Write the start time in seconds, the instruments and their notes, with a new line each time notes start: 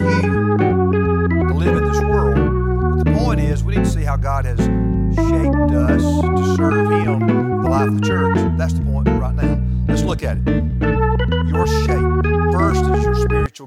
Already playing: hollow-body jazz guitar E3 G#3 D4 G4, tonewheel organ B4
0.00 tonewheel organ F#2
0.23 tonewheel organ G#4
0.35 tonewheel organ G#2
0.59 hollow-body jazz guitar E3 G#3 D4 G4, tonewheel organ F#4
0.70 tonewheel organ F#2
0.93 tonewheel organ G#4
1.05 tonewheel organ F2
1.31 tonewheel organ E4
1.41 tonewheel organ E2 F#4
1.66 hollow-body jazz guitar F3 B3 D4 G#4, tonewheel organ G#4
1.77 tonewheel organ D2
2.01 tonewheel organ G#4
2.12 tonewheel organ C#2
2.35 hollow-body jazz guitar D#3 A3 D4, tonewheel organ F#4
2.47 tonewheel organ B1
2.82 tonewheel organ D#2
3.06 hollow-body jazz guitar D#3 A3 D4
3.18 tonewheel organ B1
3.53 tonewheel organ A1
3.76 hollow-body jazz guitar F#3 A3 C4
3.87 tonewheel organ G#1
4.22 tonewheel organ F#1
4.58 tonewheel organ A1, hollow-body jazz guitar F#3 A3 C4
4.94 tonewheel organ G#1
5.18 tonewheel organ E4
5.29 tonewheel organ C#2
5.43 tonewheel organ C#4
5.53 tonewheel organ D4
5.63 tonewheel organ D#2
5.88 hollow-body jazz guitar G#3 B3 E4, tonewheel organ D4
5.99 tonewheel organ E2
6.23 tonewheel organ F#4
6.34 tonewheel organ F#2
6.59 tonewheel organ E4
6.70 tonewheel organ G#2 G#4
7.05 tonewheel organ A2 F#4
7.21 tonewheel organ F4
7.28 hollow-body jazz guitar G#3 B3 E4, tonewheel organ F#4
7.40 tonewheel organ B2
7.52 tonewheel organ G#2
7.64 tonewheel organ E2 E4
7.76 tonewheel organ G#2 G#4
8.03 tonewheel organ A#4
8.11 tonewheel organ F#2
8.35 hollow-body jazz guitar F#3 A#3 E4 A4
8.46 tonewheel organ E2
8.82 tonewheel organ C#2
9.06 hollow-body jazz guitar F#3 A#3 E4 A4
9.16 tonewheel organ A#1
9.42 hollow-body jazz guitar D#3 A3 D4
9.52 tonewheel organ B1
9.87 tonewheel organ A1, hollow-body jazz guitar D#3 A3 D4
10.11 tonewheel organ A1
10.23 tonewheel organ D2
10.34 tonewheel organ B1
10.47 tonewheel organ A1, hollow-body jazz guitar D#3 A3 D4
10.58 tonewheel organ D#2
10.70 tonewheel organ B1
10.81 tonewheel organ A1 A4, hollow-body jazz guitar D#3 A3 D4
10.93 tonewheel organ B1
11.19 tonewheel organ B4
11.28 tonewheel organ E2 B4
11.54 tonewheel organ A4
11.64 tonewheel organ D2
11.89 tonewheel organ F#4
11.99 tonewheel organ D#2
12.24 tonewheel organ G#4
12.34 tonewheel organ E2
12.60 tonewheel organ E4
12.70 tonewheel organ D2 F#4
12.94 tonewheel organ G#4
13.05 tonewheel organ B1
13.30 tonewheel organ G#4
13.40 tonewheel organ C#2